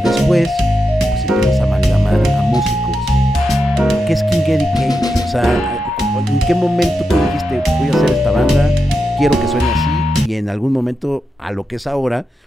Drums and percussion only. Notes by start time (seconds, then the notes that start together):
0.04 snare
0.17 hi-hat pedal, ride
0.45 ride
0.59 ride
1.01 hi-hat pedal, ride
1.28 ride
1.42 ride
1.83 hi-hat pedal, ride
2.25 ride
2.53 snare
2.66 hi-hat pedal, ride
2.93 ride
3.07 ride
3.35 kick, crash
3.49 hi-hat pedal
3.77 ride
3.90 ride
4.32 hi-hat pedal, ride
4.60 ride
4.74 snare
4.89 snare
5.02 snare
5.15 snare, hi-hat pedal
5.44 kick, crash
5.99 hi-hat pedal, ride
6.27 ride
6.41 ride
6.82 hi-hat pedal, ride
7.10 kick, crash
7.65 hi-hat pedal, ride
7.93 ride
8.07 ride
8.49 hi-hat pedal, ride
8.77 ride
8.91 ride
9.32 hi-hat pedal, ride
9.60 kick, crash
10.15 hi-hat pedal, ride